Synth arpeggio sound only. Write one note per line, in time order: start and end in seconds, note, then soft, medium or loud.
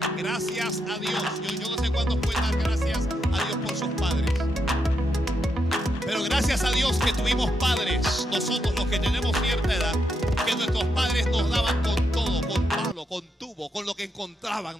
1.78 1.85 B3 medium
1.94 2.00 C#5 medium
2.07 2.19 B3 medium
2.23 2.35 G#4 medium
2.36 2.48 B3 medium
2.52 2.62 B4 loud
2.65 2.77 E4 loud
2.82 2.87 C#5 loud
2.94 3.07 B3 medium
3.11 3.16 E4 medium
3.24 3.36 B3 medium
3.40 3.46 G#4 medium
3.53 3.60 B3 medium
3.69 3.75 C#5 medium
3.82 3.94 B3 loud
3.98 4.10 G#4 medium
4.11 4.23 B3 medium
4.27 4.37 B4 loud
4.40 4.52 E4 loud
4.56 4.62 C#5 loud
4.69 4.81 B3 medium
4.85 4.91 E4 loud
4.98 5.10 B3 medium
5.15 5.20 G#4 medium
5.27 5.35 B3 medium
5.44 5.49 C#5 medium
5.56 5.69 B3 medium
5.73 5.85 G#4 medium
5.86 5.98 B3 medium
6.02 6.11 B4 medium
6.15 6.27 E4 loud
6.31 6.37 C#5 loud
6.44 6.56 B3 medium
6.60 6.66 F#4 loud
6.73 6.85 B3 medium
6.89 6.95 G#4 medium
7.02 7.09 B3 medium
7.18 7.24 D#5 medium
7.31 7.43 B3 loud
7.48 7.60 G#4 medium
7.60 7.72 B3 medium
7.77 7.86 B4 loud
7.89 8.02 F#4 loud
8.06 8.12 D#5 loud
8.19 8.31 B3 medium
8.35 8.41 F#4 loud
8.48 8.60 B3 medium
8.64 8.70 G#4 medium
8.77 8.84 B3 medium
8.93 8.99 D#5 medium
9.06 9.18 B3 loud
9.22 9.35 G#4 medium
9.35 9.47 B3 medium
9.51 9.61 B4 loud
9.64 9.76 F#4 loud
9.81 9.86 D#5 loud
9.93 10.05 B3 medium
10.10 10.15 F#4 loud
10.23 10.35 B4 medium
10.39 10.45 D#5 loud
10.52 10.59 B3 medium
10.68 10.80 F#4 medium
10.81 10.88 F#4 medium
10.97 11.07 D#4 medium
11.10 11.22 B3 medium
11.26 11.36 B4 loud
11.39 11.51 E4 medium
11.55 11.61 C#5 loud
11.68 11.80 B3 medium
11.84 11.90 E4 loud
11.97 12.09 B3 medium
12.14 12.26 E4 medium
12.26 12.34 B3 medium
12.43 12.48 C#5 medium
12.55 12.68 B3 loud
12.72 12.84 G#4 medium
12.85 12.92 B3 medium